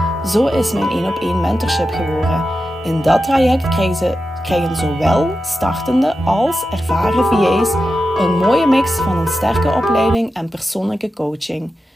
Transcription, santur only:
0.00 1.99 G4 soft
0.00 0.52 A4 soft
0.00 0.81 B4 soft
0.00 0.75 C#5 medium
0.00 0.82 D5 medium
0.00 1.69 E5 medium
0.52 3.45 A4 medium
0.76 3.32 C#5 medium
0.82 3.55 B4 medium
1.61 3.54 A5 medium
1.68 1.89 G5 loud
1.89 3.14 F#5 medium
1.89 1.99 G5 medium
2.23 3.64 E5 medium
3.08 3.41 G5 medium
3.35 4.56 F#5 medium
3.64 5.06 E5 medium
4.50 4.85 G5 medium
4.79 6.93 F#5 medium
5.06 7.36 E5 medium
6.89 7.73 B4 medium
7.03 7.59 A4 medium
7.18 7.38 G4 medium
7.32 7.52 F#4 medium
7.46 9.83 G4 medium
7.59 8.71 A4 medium
7.74 8.43 B4 medium
8.16 10.15 C#5 loud
8.44 8.98 B4 loud
8.71 9.55 A4 loud
8.99 9.26 B4 loud
9.27 9.48 B4 loud
9.49 10.15 B4 medium
9.55 10.15 A4 loud
9.83 10.15 G4 loud

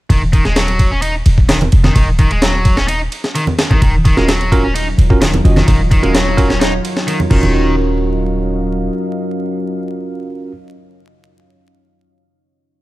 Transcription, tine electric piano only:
4.17 4.30 C#4 medium
4.17 4.30 F4 medium
4.17 4.30 F#4 medium
4.17 4.30 A#4 loud
4.52 4.66 C#4 loud
4.52 4.66 F4 medium
4.52 4.66 F#4 medium
4.52 4.66 A#4 loud
5.10 5.23 C#4 medium
5.10 5.23 F4 medium
5.10 5.23 F#4 medium
5.10 5.23 A#4 loud
5.45 5.59 C#4 medium
5.45 5.59 F4 medium
5.45 5.59 F#4 medium
5.45 5.59 D#5 medium
6.03 6.16 C#4 medium
6.03 6.16 F4 medium
6.03 6.16 F#4 medium
6.03 6.16 A#4 medium
6.37 6.51 C#4 loud
6.37 6.51 F4 medium
6.37 6.51 F#4 medium
6.37 6.51 A#4 loud
7.31 10.51 C#4 medium
7.31 10.51 F4 medium
7.31 10.52 F#4 medium
7.31 10.51 A#4 medium

